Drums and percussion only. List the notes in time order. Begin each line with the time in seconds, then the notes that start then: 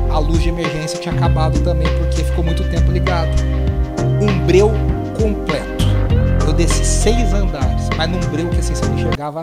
0.34 kick, shaker
0.64 cross-stick
0.95 shaker
1.25 kick
1.55 shaker
1.85 cross-stick
2.16 shaker
2.76 kick, shaker
3.07 cross-stick
3.37 shaker
3.67 kick
3.98 shaker
4.28 cross-stick
4.58 shaker
5.19 kick, shaker
5.49 cross-stick
5.80 shaker
6.10 kick
6.40 shaker
6.70 cross-stick
7.01 shaker
7.61 kick, shaker
7.92 cross-stick
8.22 shaker
8.52 kick
8.82 shaker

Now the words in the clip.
a luz de emergência tinha acabado também, porque ficou muito tempo ligada um breu completo. Eu desci seis andares, mas num breu que assim você não enxergava